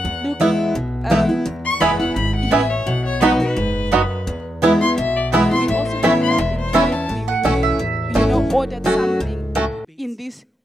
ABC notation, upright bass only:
X:1
M:4/4
L:1/8
Q:"Swing" 1/4=170
K:A
V:1 name="Upright bass" clef=bass
E,,4 B,,,4 | E,,2 F,,,2 G,,,2 A,,,2 | B,,,4 F,,,4 | E,,4 B,,,4 |
A,,,4 E,,,4 | A,,,2 B,,,2 A,,,2 G,,,2 | F,,,4 C,,4 |]